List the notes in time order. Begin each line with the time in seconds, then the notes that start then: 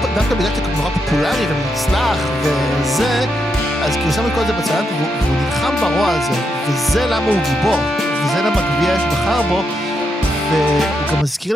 Already playing: D2 A#2 G3 A3 D4 G4 A4
0.19 G1 G2 D3 G3 A#3 D4 G4 A4, kick, closed hi-hat
0.46 A#3
0.73 G3 A#3 D4 A4, closed hi-hat
0.77 A4
1.01 D4
1.07 D3
1.31 A1 G3 A#3, snare, closed hi-hat
1.35 A#3 D4 A4
1.59 A4
1.64 C3
1.88 D2 D3 F#3 C4 D4 F#4 A4, kick, closed hi-hat
2.14 C4
2.43 F#3 C4 D4 A4 D5, closed hi-hat
2.60 F#4
2.72 D4 F#4
2.87 D5
2.98 A1 F#3 C4 D4 F#4, snare, closed hi-hat
3.04 A4
3.28 D4 F4 A4
3.54 D2 D3 F3 A3 D4 F4 A4, kick, crash
3.58 D4 F4 A4
3.85 D3 C4
4.10 F3 D4 F4, closed hi-hat
4.15 A4
4.40 A#3 A4
4.66 F3 A3 D4 F4, snare, closed hi-hat
4.71 A4
4.94 A#3 F4
5.21 D2 D3 F3 C4 D4 F4 A4, kick, closed hi-hat
5.48 D3 D4
5.77 F3 D4 F4 A4, closed hi-hat
6.04 D4 F4 A4
6.32 F3 C4 D4 F4 A4, snare, closed hi-hat
6.62 D4 F4
6.88 D2 D3 F3 A3 D4 F4 A4, kick, closed hi-hat, shaker
7.17 D3 C4
7.31 shaker
7.42 F3 D4 F4 A4, closed hi-hat
7.72 D4 A4, shaker
7.87 shaker
7.99 F3, snare, closed hi-hat
8.03 D4 F4 A4
8.15 shaker
8.28 F4 A4
8.33 D4
8.54 D2 D3, kick, closed hi-hat, shaker
8.59 F3 D4 F4 A4
8.84 D3
8.98 shaker
9.10 F3, closed hi-hat, shaker
9.15 D4 F4 A4
9.25 shaker
9.38 F4 A4, shaker
9.43 D4
9.69 F3 D4 F4 A4
9.95 D4 F4 A4 C5
10.00 D4 F4
10.21 D2 D3 G3 A3 D4 G4 A4, kick, crash, shaker
10.25 A4
10.38 shaker
10.51 D3 G3 D4 A4, shaker
10.67 shaker
10.79 D3 G3 D4 G4 A4, snare, closed hi-hat, shaker
10.93 G3 D4 A4
11.07 D3 G3 D4 F4 G4 A4, shaker